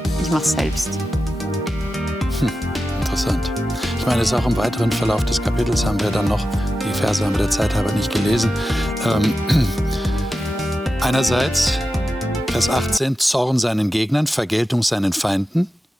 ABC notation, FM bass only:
X:1
M:4/4
L:1/16
Q:1/4=111
K:Fmix
V:1 name="FM bass" clef=bass
E,,2 z E,, E,,2 G,,2 E,,2 G,,2 E,,2 E,,2 | F,,,2 z F,,, F,,,2 A,,,2 F,,,2 A,,,2 F,,,2 F,,,2 | B,,,2 z B,,, B,,,2 D,,2 B,,,2 D,,2 B,,,2 B,,,2 | G,,,2 z G,,, G,,,2 B,,,2 G,,,2 B,,,2 G,,,2 G,,,2 |
E,,2 z E,, E,,2 G,,2 E,,2 G,,2 E,,2 E,,2 | F,,,2 z F,,, F,,,2 A,,,2 F,,,2 A,,,2 F,,,2 F,,,2 |]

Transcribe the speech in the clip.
Ich mache es selbst. Hm, interessant. Ich meine, es ist auch im weiteren Verlauf des Kapitels haben wir dann noch, die Verse haben wir der Zeit halber nicht gelesen. Ähm, einerseits, Vers 18, Zorn seinen Gegnern, Vergeltung seinen Feinden.